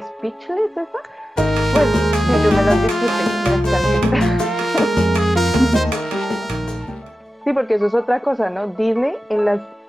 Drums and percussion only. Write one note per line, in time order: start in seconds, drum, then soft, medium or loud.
1.37 high bongo medium
1.37 high conga soft
1.37 long guiro medium
1.37 maracas medium
1.56 high bongo soft
1.56 high conga soft
1.56 high timbale medium
1.56 maracas soft
1.75 high bongo medium
1.75 high conga medium
1.75 high timbale medium
1.75 short guiro medium
1.75 claves medium
1.75 maracas soft
1.94 high conga loud
1.94 short guiro medium
1.94 maracas medium
2.13 high bongo medium
2.13 high conga soft
2.13 high timbale medium
2.13 long guiro medium
2.13 claves medium
2.13 maracas medium
2.32 high bongo soft
2.32 high conga soft
2.32 maracas soft
2.50 high bongo soft
2.50 low bongo medium
2.50 high conga medium
2.50 high timbale medium
2.50 short guiro medium
2.50 maracas soft
2.69 high bongo soft
2.69 high conga medium
2.69 short guiro medium
2.69 maracas medium
2.88 high bongo medium
2.88 high conga soft
2.88 high timbale medium
2.88 long guiro medium
2.88 claves medium
2.88 maracas medium
3.07 high bongo soft
3.07 high conga soft
3.07 high timbale medium
3.07 maracas soft
3.26 high bongo medium
3.26 high conga medium
3.26 short guiro medium
3.26 maracas soft
3.45 high conga soft
3.45 high timbale medium
3.45 short guiro medium
3.45 claves medium
3.45 maracas medium
3.64 high bongo medium
3.64 high conga soft
3.64 long guiro medium
3.64 maracas medium
3.83 high bongo soft
3.83 high conga soft
3.83 maracas soft
4.02 high bongo soft
4.02 low bongo medium
4.02 high conga medium
4.02 high timbale medium
4.02 low timbale medium
4.02 short guiro medium
4.02 claves medium
4.02 maracas soft
4.21 high bongo soft
4.21 high conga medium
4.21 short guiro medium
4.21 maracas medium
4.39 high bongo medium
4.39 high conga soft
4.39 long guiro medium
4.39 maracas medium
4.59 high bongo soft
4.59 high conga soft
4.59 high timbale medium
4.59 maracas soft
4.78 high bongo medium
4.78 high conga medium
4.78 high timbale medium
4.78 short guiro medium
4.78 claves medium
4.78 maracas soft
4.97 high conga loud
4.97 short guiro medium
4.97 maracas medium
5.15 high bongo medium
5.15 high conga soft
5.15 high timbale medium
5.15 long guiro medium
5.15 claves medium
5.15 maracas medium
5.34 high bongo soft
5.34 high conga soft
5.34 maracas soft
5.54 high bongo soft
5.54 low bongo medium
5.54 high conga medium
5.54 high timbale medium
5.54 low timbale medium
5.54 short guiro medium
5.54 maracas soft
5.72 high bongo soft
5.72 high conga medium
5.72 short guiro medium
5.72 maracas medium
5.92 high bongo medium
5.92 high conga soft
5.92 high timbale medium
5.92 long guiro medium
5.92 claves medium
5.92 maracas medium
6.11 high bongo soft
6.11 high conga soft
6.11 high timbale medium
6.11 maracas soft
6.30 high bongo medium
6.30 high conga loud
6.30 short guiro medium
6.30 maracas soft
6.49 high conga soft
6.49 high timbale medium
6.49 short guiro medium
6.49 claves medium
6.49 maracas medium
6.68 high bongo medium
6.68 high conga soft
6.68 long guiro medium
6.68 maracas medium
6.87 high bongo soft
6.87 high conga loud
6.87 maracas soft
7.06 high bongo soft
7.06 low bongo medium
7.06 high conga medium
7.06 high timbale medium
7.06 low timbale medium
7.06 short guiro medium
7.06 claves medium
7.06 maracas soft
7.25 high bongo soft
7.25 low conga medium
7.25 short guiro medium
7.25 maracas medium